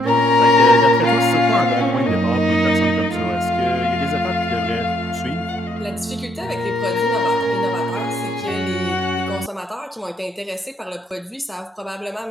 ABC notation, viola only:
X:1
M:3/4
L:1/8
Q:1/4=57
K:Bbm
V:1 name="Viola"
D2 D C B,2 | =A,6 | z D2 D D D |]